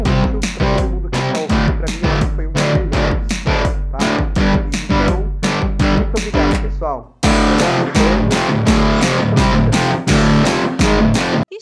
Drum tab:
CC |--------|--------|--------|--------|
HH |o-o-o-o-|o-o-o-o-|o-o-o-o-|o-o-o-o-|
CP |--------|--------|--------|--------|
SD |--o---oo|--o---o-|--o---o-|--o---o-|
BD |oo-oo---|oo-oo--o|oo-oo--o|oo-oo--o|

CC |--------|x-------|--------|x-------|
HH |o-o-----|o-o-o-o-|o-o-o-o-|--o-o-o-|
CP |----x---|--------|--------|--------|
SD |--o-----|o-o-o-o-|o-o-o-o-|o-o-o-o-|
BD |oo-oo---|o---o---|o---o---|o---o---|